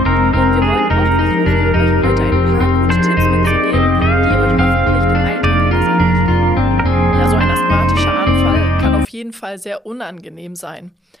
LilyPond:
<<
  \new Staff \with { instrumentName = "Pedal steel guitar" } { \time 4/4 \key f \dorian \tempo 4 = 106 bes'8 bes'8 aes'8 bes'2 r8 | r4 c''4 d''8 ees''8 f''4 | f''4. d''8 bes'4. r16. bes'32 | aes'4 c''4 d''4. r8 | }
  \new Staff \with { instrumentName = "Ambient pad" } { \time 4/4 \key f \dorian << { <ees' g' bes'>1 | <c' ees' aes'>1 | <f bes d'>1 | <aes c' ees'>1 | } \\ { f1~ | f1 | r1 | r1 | } >> }
  \new Staff \with { instrumentName = "Clean electric guitar" } { \time 4/4 \key f \dorian c'8 c'8 d'8 ees'8 ees'8 d'8 ees'8 c'8 | c'8 c'8 d'8 ees'8 ees'8 c'8 ees'8 c'8 | c'8 c'8 d'8 ees'8 f'8 d'8 f'8 c'8 | c'8 c'8 d'8 ees'8 ees'8 c'8 ees'8 c'8 | }
  \new Staff \with { instrumentName = "Fingered electric bass" } { \clef bass \time 4/4 \key f \dorian f,,8 f,,8. r16 f,,8. r16 f,,8 f,,8 g,,8 | f,,8 f,,8. r16 f,,8. r16 f,,8 f,,8 g,,8 | f,,8 f,,8. r16 f,,8. r16 f,,8 f,,8 g,,8 | f,,8 f,,8. r16 f,,8. r16 f,,8 f,,8 d,8 | }
>>